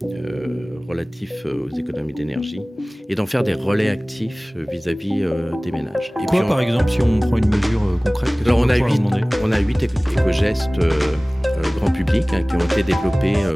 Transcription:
0.01 3.36 B2 medium
0.01 3.37 F#3 medium
0.01 3.38 D4 medium
0.01 1.29 B4 medium
0.05 3.38 B4 medium
0.46 1.71 B3 medium
1.30 1.92 B4 medium
1.51 2.13 D4 medium
1.72 2.35 B3 medium
1.93 2.56 B4 medium
2.15 2.77 D4 medium
2.36 3.41 B3 medium
2.57 3.41 B4 loud
2.78 3.41 D4 medium
3.39 6.74 C3 medium
3.39 6.75 G3 medium
3.39 6.76 E4 medium
3.39 4.67 C5 loud
3.44 6.36 C5 medium
3.84 5.09 C4 medium
4.68 5.30 C5 loud
4.89 5.51 E4 medium
5.10 5.73 C4 loud
5.32 5.94 C5 medium
5.53 6.15 E4 medium
5.74 6.79 C4 medium
5.95 6.79 C5 loud
6.16 6.79 E4 medium
6.16 6.26 G5 medium
6.26 6.36 E5 medium
6.37 6.57 C5 medium
6.58 6.78 D5 medium
6.77 7.00 B1 loud
6.77 10.12 B2 medium
6.77 10.13 F#3 medium
6.77 10.14 D4 medium
6.77 8.05 B4 loud
6.77 kick loud
6.77 closed hi-hat medium
6.81 10.14 B4 medium
7.00 7.41 D2 loud
7.00 kick loud
7.00 closed hi-hat medium
7.22 8.47 B3 medium
7.22 closed hi-hat medium
7.43 8.29 B1 loud
7.43 kick medium
7.43 closed hi-hat medium
7.53 cross-stick medium
7.53 snare medium
7.63 snare loud
7.63 clap medium
7.63 closed hi-hat medium
8.06 8.68 B4 loud
8.06 closed hi-hat medium
8.27 8.47 D2 loud
8.27 8.90 D4 medium
8.27 snare loud
8.27 clap medium
8.27 closed hi-hat medium
8.48 8.69 B1 loud
8.48 9.11 B3 medium
8.48 kick loud
8.48 closed hi-hat medium
8.70 9.34 B2 loud
8.70 9.32 B4 loud
8.70 kick loud
8.70 closed hi-hat medium
8.91 9.53 D4 medium
8.91 closed hi-hat medium
9.12 10.17 B3 medium
9.12 cross-stick medium
9.12 closed hi-hat medium
9.22 cross-stick medium
9.32 9.45 A1 loud
9.32 10.17 B4 loud
9.32 snare loud
9.32 clap medium
9.32 closed hi-hat medium
9.44 9.54 B2 loud
9.54 9.74 B1 loud
9.54 10.17 D4 medium
9.54 kick medium
9.54 snare medium
9.54 clap medium
9.75 9.95 B1 loud
9.75 kick medium
9.75 closed hi-hat soft
9.82 closed hi-hat medium
9.89 closed hi-hat medium
9.96 10.17 B1 loud
9.96 kick loud
9.96 closed hi-hat medium
9.96 open hi-hat medium
10.03 snare medium
10.03 closed hi-hat medium
10.10 closed hi-hat medium
10.15 10.38 C2 loud
10.15 13.50 C3 medium
10.15 13.51 G3 medium
10.15 13.51 E4 medium
10.15 11.43 C5 loud
10.15 kick loud
10.15 closed hi-hat medium
10.20 13.12 C5 medium
10.39 10.72 C2 loud
10.39 kick loud
10.39 closed hi-hat medium
10.60 11.85 C4 medium
10.60 closed hi-hat medium
10.70 10.80 B1 loud
10.81 11.83 C2 loud
10.81 kick medium
10.81 closed hi-hat medium
10.91 cross-stick loud
10.91 snare medium
11.01 snare loud
11.01 clap medium
11.01 closed hi-hat medium
11.44 12.06 C5 loud
11.44 closed hi-hat medium
11.65 12.28 E4 medium
11.65 snare loud
11.65 clap medium
11.65 closed hi-hat medium
11.86 12.07 C2 loud
11.86 12.49 C4 loud
11.86 kick loud
11.86 closed hi-hat medium
12.08 12.89 C2 loud
12.08 12.70 C5 medium
12.08 kick loud
12.08 closed hi-hat soft
12.15 closed hi-hat medium
12.22 closed hi-hat medium
12.29 12.91 E4 medium
12.29 closed hi-hat medium
12.50 13.51 C4 medium
12.50 closed hi-hat medium
12.60 cross-stick medium
12.60 snare medium
12.60 closed hi-hat medium
12.70 13.51 C5 loud
12.70 snare loud
12.70 clap medium
12.70 closed hi-hat medium
12.92 13.12 C2 loud
12.92 13.51 E4 medium
12.92 13.02 G5 medium
12.92 kick loud
12.92 snare medium
12.92 clap medium
13.02 13.12 E5 medium
13.13 13.33 C3 loud
13.13 13.33 C5 medium
13.13 kick medium
13.13 closed hi-hat medium
13.34 13.51 C2 loud
13.34 13.51 D5 medium
13.34 kick loud
13.34 open hi-hat medium

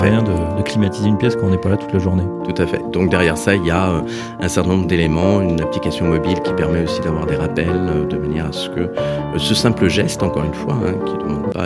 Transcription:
0.00 1.21 D3 medium
0.00 0.12 A3 medium
0.00 0.33 D4 medium
0.00 0.80 F#4 medium
0.00 0.56 A4 medium
0.00 1.24 C5 loud
0.00 1.27 D5 loud
0.00 1.28 D#5 loud
0.12 0.47 A3 medium
0.33 0.70 D4 medium
0.56 0.93 A4 medium
0.80 1.16 F#4 medium
1.03 1.26 D4 soft
1.24 3.94 A#2 medium
1.24 2.62 A#4 medium
1.49 1.85 F4 soft
1.72 2.08 D4 soft
1.95 2.31 A#3 soft
2.18 2.54 F3 soft
2.40 2.76 D4 soft
2.62 2.98 F4 soft
2.84 3.21 A#3 soft
3.07 3.44 D4 soft
3.07 3.93 F5 soft
3.07 3.95 A#5 soft
3.14 3.97 D6 soft
3.30 3.67 A#3 soft
3.52 3.88 F4 soft
3.76 3.97 D4 soft
3.97 6.41 A#2 medium
4.19 4.52 F4 soft
4.39 4.72 D4 soft
4.61 4.93 A#3 soft
4.81 5.13 F3 soft
5.03 5.35 D4 soft
5.23 5.55 F4 soft
5.23 5.63 D5 medium
5.45 5.77 A#3 soft
5.61 5.96 D4 soft
5.61 6.03 C5 medium
5.84 6.17 A#3 soft
6.04 6.38 F4 medium
6.04 6.25 A#4 medium
6.26 6.46 D4 soft
6.26 6.46 A4 medium
6.44 8.93 F#2 medium
6.44 6.85 A#4 medium
6.67 6.99 C#4 medium
6.87 7.19 A#3 medium
6.87 7.27 C5 medium
7.09 7.40 F#3 medium
7.27 7.60 C#3 soft
7.27 7.68 A#4 medium
7.49 7.81 A#3 medium
7.68 8.02 C#4 medium
7.68 8.97 F#4 medium
7.90 8.24 F#3 soft
8.12 8.46 A#3 medium
8.34 8.68 F#3 medium
8.56 8.89 C#4 medium
8.78 8.98 A#3 soft
8.97 11.41 D2 medium
8.97 10.18 D5 medium
9.19 9.50 D4 medium
9.40 9.71 A3 medium
9.59 9.90 F#3 soft
9.79 10.11 A2 soft
9.99 10.31 A3 soft
10.19 10.52 D4 soft
10.19 10.80 C5 medium
10.40 10.72 F#3 soft
10.59 10.93 A3 soft
10.81 11.15 F#3 soft
10.81 11.02 A#4 medium
11.01 11.36 D4 soft
11.01 11.22 G4 medium
11.23 11.45 A3 soft
11.23 11.45 A4 medium
11.44 11.52 G2 medium
11.44 11.52 B4 medium

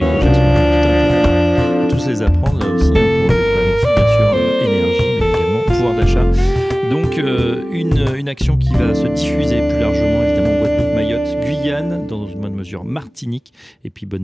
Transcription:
0.00 0.16 D#2 medium
0.00 0.24 E3 medium
0.00 0.29 F#3 medium
0.00 0.24 C#4 loud
0.00 0.30 C#4 medium
0.00 0.30 D#4 medium
0.00 0.30 F#4 medium
0.00 0.31 A#4 medium
0.00 0.51 F5 medium
0.08 cajon slap soft
0.22 0.56 C2 medium
0.22 2.61 F3 medium
0.22 2.61 D4 medium
0.22 cajon bass medium
0.42 cajon slap soft
0.56 1.00 D2 medium
0.56 cajon bass loud
0.91 cajon slap soft
1.10 cajon bass medium
1.24 1.52 F2 medium
1.24 cajon slap loud
1.57 1.83 F3 medium
1.57 1.84 C4 medium
1.57 1.84 D4 medium
1.57 1.85 E4 medium
1.57 1.85 A4 medium
1.57 cajon bass medium
1.78 cajon slap soft
1.92 cajon bass medium
1.92 cajon slap soft
2.12 cajon slap soft
2.27 2.43 E2 medium
2.27 cajon slap soft
2.46 2.58 F2 medium
2.46 cajon bass loud
2.59 3.28 F3 medium
2.59 3.29 C4 medium
2.59 3.29 D4 medium
2.59 3.30 E4 medium
2.59 cajon slap loud
2.63 3.30 A4 medium
2.81 2.92 D2 medium
2.95 3.23 F1 medium
2.95 3.27 A4 medium
2.95 cajon slap soft
3.14 cajon slap soft
3.29 3.73 G1 medium
3.29 3.86 A#4 medium
3.29 cajon bass loud
3.48 cajon slap soft
3.64 cajon slap soft
3.83 4.35 D5 loud
3.83 cajon bass medium
3.97 4.25 A1 medium
3.97 cajon slap loud
4.30 4.80 G3 medium
4.30 4.81 A#3 medium
4.30 4.81 C4 medium
4.30 4.82 F4 medium
4.30 4.82 A4 medium
4.30 4.68 C5 medium
4.30 cajon slap soft
4.51 cajon slap soft
4.65 5.20 A#4 medium
4.65 cajon slap soft
4.99 cajon bass loud
5.19 5.31 G1 medium
5.19 5.65 A4 medium
5.19 cajon slap soft
5.34 cajon slap medium
5.54 cajon slap soft
5.68 5.95 G1 medium
5.68 6.33 F4 medium
5.68 cajon bass medium
5.88 cajon slap soft
6.00 6.46 F1 medium
6.00 6.26 G3 medium
6.00 6.27 C4 medium
6.00 6.27 D4 medium
6.00 6.28 F4 medium
6.00 cajon bass loud
6.04 6.28 A4 medium
6.37 7.35 G4 medium
6.37 cajon slap soft
6.56 cajon bass medium
6.70 cajon slap medium
7.02 7.99 G3 medium
7.02 8.00 C4 medium
7.02 8.00 D4 medium
7.02 8.01 F4 medium
7.02 8.01 A4 medium
7.02 cajon bass medium
7.24 cajon slap soft
7.38 cajon bass medium
7.38 cajon slap soft
7.73 cajon slap soft
7.91 8.03 A1 medium
7.91 cajon bass medium
8.07 cajon slap medium
8.26 cajon slap soft
8.41 8.68 C2 medium
8.60 cajon slap soft
8.67 12.89 F3 medium
8.67 12.91 C4 medium
8.74 12.93 D2 medium
8.74 12.93 D4 medium
8.74 12.23 D4 medium
8.74 cajon bass medium
8.78 12.95 E4 medium
8.78 12.97 A4 medium
10.45 cajon slap medium
10.65 cajon slap medium
10.79 cajon bass medium

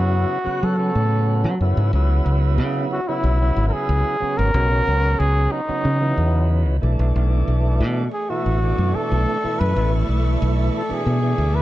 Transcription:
0.00 0.24 F#2 medium
0.00 0.38 C#3 medium
0.00 0.38 F#3 medium
0.00 0.39 B3 medium
0.00 0.39 E4 medium
0.00 0.65 F#4 medium
0.44 0.76 C#3 medium
0.44 0.76 F#3 medium
0.44 0.76 B3 medium
0.44 0.77 F#4 medium
0.44 muted fingered electric bass stroke soft
0.63 0.90 F#3 medium
0.63 1.61 A4 medium
0.78 1.54 C#3 medium
0.78 1.55 F#3 medium
0.78 1.55 B3 medium
0.78 1.55 C#4 medium
0.95 1.46 A2 medium
1.44 1.58 F#3 medium
1.61 1.74 F#2 medium
1.61 1.91 C#3 medium
1.61 1.91 F#3 medium
1.61 1.92 B3 medium
1.61 1.92 E4 loud
1.77 1.90 G#2 medium
1.93 2.20 C#2 loud
1.93 3.00 C#3 medium
1.93 3.00 F#3 medium
1.93 3.01 B3 medium
1.93 3.01 E4 loud
2.26 2.59 C#2 medium
2.58 2.85 C#3 medium
2.92 3.09 F#4 medium
3.08 3.38 C#3 medium
3.08 3.38 F#3 medium
3.08 3.38 B3 medium
3.08 3.66 E4 medium
3.08 3.39 E4 medium
3.24 3.50 B1 medium
3.41 4.16 C#3 medium
3.41 4.17 F#3 medium
3.41 4.17 B3 medium
3.41 4.17 E4 medium
3.56 3.70 G#1 medium
3.69 3.74 A#4 medium
3.73 4.39 G#4 medium
3.73 muted fingered electric bass stroke soft
3.89 4.02 C#2 medium
4.20 4.51 C#3 medium
4.20 4.51 F#3 medium
4.20 4.52 B3 medium
4.20 4.52 C#4 medium
4.20 muted fingered electric bass stroke soft
4.38 4.52 G#1 medium
4.38 5.20 A#4 loud
4.54 4.81 B1 loud
4.54 5.61 C#3 medium
4.54 5.61 F#3 medium
4.54 5.62 B3 medium
4.54 5.61 C#4 medium
4.87 5.14 C#2 medium
5.19 5.46 C#2 medium
5.19 5.53 G#4 medium
5.51 6.82 D#4 medium
5.68 5.99 C#3 medium
5.68 5.99 F#3 medium
5.68 5.99 B3 medium
5.68 5.99 C#4 medium
5.68 muted fingered electric bass stroke soft
5.85 6.11 C#3 medium
6.00 6.77 C#3 medium
6.00 6.77 E3 medium
6.00 6.76 F#3 medium
6.00 6.77 B3 medium
6.17 6.67 E2 medium
6.67 6.80 C#2 medium
6.81 6.96 B1 medium
6.81 8.03 B2 medium
6.81 8.04 E3 medium
6.81 8.04 A3 medium
6.81 8.05 D4 medium
6.99 7.12 B1 medium
7.16 7.42 B1 medium
7.16 11.61 A3 medium
7.16 11.61 D5 medium
7.16 11.61 E5 medium
7.16 11.61 C#6 medium
7.48 7.82 B1 medium
7.81 8.07 B2 medium
8.13 8.31 G#4 medium
8.30 8.60 B2 medium
8.30 8.60 E3 medium
8.30 8.60 A3 medium
8.30 8.60 E4 medium
8.30 8.97 F#4 medium
8.46 8.72 A1 medium
8.61 9.37 B2 medium
8.61 9.37 E3 medium
8.61 9.38 A3 medium
8.61 9.38 D4 medium
8.78 8.92 F#2 medium
8.95 9.61 A4 medium
8.95 muted fingered electric bass stroke soft
9.12 9.25 B1 medium
9.43 9.74 B2 medium
9.43 9.74 E3 medium
9.43 9.74 A3 medium
9.43 9.75 E4 medium
9.43 muted fingered electric bass stroke soft
9.59 9.73 F#2 medium
9.59 9.92 B4 medium
9.76 10.03 A1 loud
9.76 10.82 B2 medium
9.76 10.82 E3 medium
9.76 10.83 A3 medium
9.76 10.83 E4 medium
10.09 10.35 B1 medium
10.42 10.68 B1 medium
10.77 10.95 A4 medium
10.89 11.20 B2 medium
10.89 11.20 E3 medium
10.89 11.20 A3 medium
10.89 11.20 D4 medium
10.89 muted fingered electric bass stroke soft
10.93 11.56 G#4 medium
11.06 11.33 B2 medium
11.23 11.61 B2 medium
11.23 11.61 E3 medium
11.23 11.61 A3 medium
11.23 11.61 D4 medium
11.38 11.61 D2 medium
11.55 11.61 B4 medium

